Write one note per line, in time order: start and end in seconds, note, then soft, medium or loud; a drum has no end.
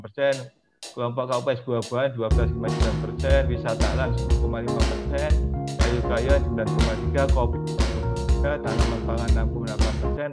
0.32 closed hi-hat medium
0.82 closed hi-hat medium
1.32 closed hi-hat medium
1.82 closed hi-hat medium
2.30 2.48 D#2 medium
2.30 2.56 D#3 medium
2.30 2.57 A#3 medium
2.30 2.57 C#4 medium
2.30 2.57 F4 medium
2.30 2.57 F#4 medium
2.30 kick loud
2.30 closed hi-hat medium
2.65 3.35 D#3 medium
2.65 2.77 D#3 medium
2.65 3.35 A#3 medium
2.65 3.35 C#4 medium
2.65 3.36 F4 medium
2.65 3.36 F#4 medium
2.65 closed hi-hat soft
2.69 snare soft
2.80 muted fingered electric bass stroke soft
2.80 kick loud
2.80 snare loud
2.80 clap medium
2.80 closed hi-hat medium
2.93 3.02 D#3 medium
3.18 3.27 D#2 medium
3.18 closed hi-hat soft
3.30 kick loud
3.30 closed hi-hat medium
3.43 3.52 D#2 medium
3.55 3.73 D#3 medium
3.55 3.79 F4 soft
3.55 3.79 C#5 medium
3.68 closed hi-hat soft
3.80 4.04 D#4 medium
3.80 4.04 C5 medium
3.80 kick medium
3.80 snare loud
3.80 clap medium
3.80 closed hi-hat medium
3.93 4.01 D#2 medium
4.05 4.15 A#1 medium
4.05 4.28 C#4 medium
4.05 4.52 A#4 medium
4.17 4.27 C2 medium
4.17 closed hi-hat soft
4.29 4.48 C#2 medium
4.29 4.55 G#3 medium
4.29 4.55 C#4 medium
4.29 4.56 F4 medium
4.29 kick medium
4.29 closed hi-hat medium
4.67 4.86 C#3 medium
4.67 5.35 G#3 medium
4.67 5.36 C#4 medium
4.67 5.36 F4 medium
4.67 closed hi-hat soft
4.79 kick loud
4.79 snare loud
4.79 clap medium
4.79 closed hi-hat medium
5.05 5.23 C#2 medium
5.18 closed hi-hat soft
5.30 kick loud
5.30 closed hi-hat medium
5.43 5.52 C#2 medium
5.54 5.73 C#3 medium
5.54 5.78 F5 medium
5.67 closed hi-hat medium
5.79 6.26 C#5 medium
5.79 kick loud
5.79 snare loud
5.79 clap medium
5.79 closed hi-hat medium
5.93 6.01 C#2 medium
6.03 6.14 C2 loud
6.03 6.21 G#3 medium
6.03 6.21 C#4 medium
6.03 6.22 F4 loud
6.17 6.26 C#2 medium
6.17 closed hi-hat soft
6.27 6.47 D#2 medium
6.27 6.54 D#3 medium
6.27 6.54 A#3 medium
6.27 6.55 C#4 medium
6.27 6.55 F4 medium
6.27 6.55 F#4 medium
6.27 kick medium
6.27 closed hi-hat medium
6.65 7.34 D#3 medium
6.65 6.84 D#3 medium
6.65 7.34 A#3 medium
6.65 7.34 C#4 medium
6.65 7.35 F4 medium
6.65 7.35 F#4 medium
6.65 closed hi-hat soft
6.79 kick loud
6.79 snare loud
6.79 clap medium
6.79 closed hi-hat medium
7.05 7.22 D#2 medium
7.17 closed hi-hat soft
7.28 kick loud
7.28 closed hi-hat medium
7.42 7.50 D#2 loud
7.53 7.71 D#3 medium
7.53 7.78 C#4 soft
7.53 7.77 A#4 medium
7.67 closed hi-hat soft
7.78 8.02 F4 medium
7.78 8.02 C#5 medium
7.78 kick loud
7.78 snare loud
7.78 clap medium
7.78 closed hi-hat medium
7.92 8.00 D#2 medium
8.03 8.12 A#1 medium
8.03 8.27 C#4 medium
8.03 8.51 A#4 medium
8.16 8.25 C2 medium
8.16 closed hi-hat soft
8.28 8.46 C#2 medium
8.28 8.54 G#3 medium
8.28 8.54 C#4 medium
8.28 8.55 F4 medium
8.28 kick loud
8.28 closed hi-hat medium
8.64 8.83 C#3 medium
8.64 9.33 G#3 medium
8.64 9.34 C#4 medium
8.64 8.72 E4 medium
8.64 closed hi-hat soft
8.68 9.37 F4 medium
8.68 snare soft
8.79 kick loud
8.79 snare loud
8.79 clap medium
8.79 closed hi-hat medium
9.03 9.21 C#2 medium
9.17 closed hi-hat soft
9.28 kick loud
9.28 closed hi-hat medium
9.41 9.50 C#2 loud
9.54 9.71 C#3 medium
9.67 closed hi-hat medium
9.79 kick loud
9.79 snare loud
9.79 clap medium
9.79 closed hi-hat medium
9.92 10.00 C#2 medium
10.03 10.12 C2 loud
10.03 10.17 G#3 medium
10.03 10.17 C#4 medium
10.03 10.17 F4 medium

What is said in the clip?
persen, kelompok KUPS buah-buahan 12,9 persen, wisata alam 10,5 persen, kayu-kayuan 9,3, kopi 3, tanaman pangan 68 persen,